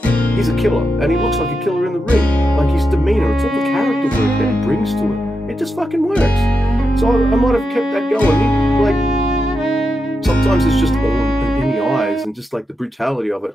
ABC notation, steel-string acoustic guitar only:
X:1
M:3/4
L:1/8
Q:"Swing" 1/4=88
K:Abmix
V:1 name="Steel-string acoustic guitar"
[B,,=D,F,B,CF]6 | [D,F,A,DF]6 | [A,,E,A,CEA]6 | [G,B,A]6 |
[A,,D,A,DEA]6 | [A,FB]6 |]